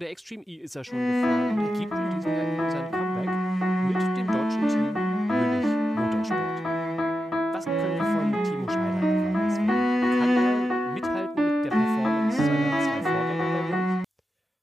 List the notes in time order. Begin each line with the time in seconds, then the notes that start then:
0.90 B3
1.23 E4
1.49 A3
1.57 G#3 G#4
1.91 F#3 E4
2.25 E3 D#4
2.59 E4
2.93 F#3 F#4
3.27 F#4
3.61 F#4
3.95 F#4
4.28 A3 E4
4.62 D4
4.95 F#3 F#4
5.13 G#3
5.29 B3 E4
5.63 A3 D4
5.97 E4
6.30 E3 F#4
6.65 E4
6.98 E4
7.32 E4
7.66 E3 C#4
8.00 G#3 E4
8.33 F#3 G#4
8.67 F#3 E4
9.02 D#4
9.34 G#3 E4
9.68 B3 F#4
10.02 F#4
10.36 F#4
10.70 F#4
11.03 E4
11.37 D4
11.70 A3 F#4
12.05 E4
12.37 D3 C#4
12.72 E4
13.04 E3 F#4
13.39 F#4
13.71 F#3 F#4